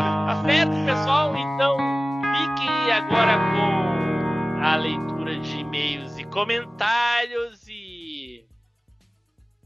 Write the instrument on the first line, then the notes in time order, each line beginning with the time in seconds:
clean electric guitar
Already playing: G#2 D#4
0.00 D#3
0.44 D#3
0.89 G#3
1.34 C#3
1.79 C#4
2.23 G#4
2.68 D#4
3.11 D#2 A#2 D#3 F#3 A#3
3.15 D#4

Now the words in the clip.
certo, pessoal? Então, fiquem agora com a leitura de e-mails e comentários e